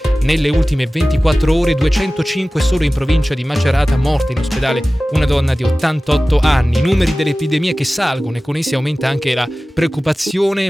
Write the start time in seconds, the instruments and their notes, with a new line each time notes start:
0.04 sub bass F1, synth stab D#4 F4 G#4, soft synth lead C5, kick, closed hi-hat
0.21 closed hi-hat
0.36 closed hi-hat
0.53 sub bass F1, synth stab D#4 F4 G#4, soft synth lead C5, kick
0.68 closed hi-hat
1.00 sub bass C2, synth stab D#4 F4 G#4, soft synth lead D#5, closed hi-hat
1.17 kick
1.32 sub bass F1, synth stab D#4 F4 G#4, kick, closed hi-hat
1.49 closed hi-hat
1.64 soft synth lead C5, closed hi-hat
1.81 sub bass G1, synth stab D#4 F4 G#4, kick, cross-stick
1.96 soft synth lead G#4, snare, clap, closed hi-hat
2.28 closed hi-hat
2.60 sub bass A#1, synth stab A#3 D4 G#4, soft synth lead C5, kick, closed hi-hat
2.77 closed hi-hat
2.92 closed hi-hat
3.09 sub bass A#1, synth stab A#3 D4 G#4, soft synth lead C5, kick
3.24 closed hi-hat
3.56 sub bass F2, synth stab A#3 D4 G#4, soft synth lead D5, snare, clap, closed hi-hat
3.73 kick
3.88 sub bass A#1, synth stab A#3 D4 G#4, closed hi-hat
4.05 closed hi-hat
4.20 soft synth lead C5, closed hi-hat
4.37 sub bass G#1, synth stab A#3 D4 G#4, kick, cross-stick
4.52 snare, clap, closed hi-hat
4.68 synth stab A#3 D4 G#4, soft synth lead A#4
4.83 sub bass A#1, closed hi-hat
5.00 soft synth lead C5
5.15 sub bass D#2, synth stab C4 D#4 G4, soft synth lead C5, kick, closed hi-hat
5.33 closed hi-hat
5.48 closed hi-hat
5.64 sub bass D#2, synth stab C4 D#4 G4, soft synth lead C5
5.79 closed hi-hat
6.11 sub bass A#1, synth stab C4 D#4 G4, soft synth lead D#5, closed hi-hat
6.28 kick
6.43 sub bass D#2, synth stab C4 D#4 G4, kick, closed hi-hat
6.75 soft synth lead C5, snare, closed hi-hat
6.92 sub bass F2, synth stab C4 D#4 G4, kick, cross-stick
7.07 soft synth lead G4, snare, clap, closed hi-hat
7.39 closed hi-hat
7.71 synth stab C4 D#4 G4, soft synth lead G4
8.03 soft synth lead G4
8.19 synth stab C4 D#4 G4, soft synth lead A#4
8.66 synth stab C4 D#4 G4, soft synth lead C5
8.98 synth stab C4 D#4 G4, soft synth lead A#4
9.47 synth stab C4 D#4 G4
9.79 synth stab C4 D#4 G4
10.26 synth stab G#3 D#4 F4, soft synth lead G#4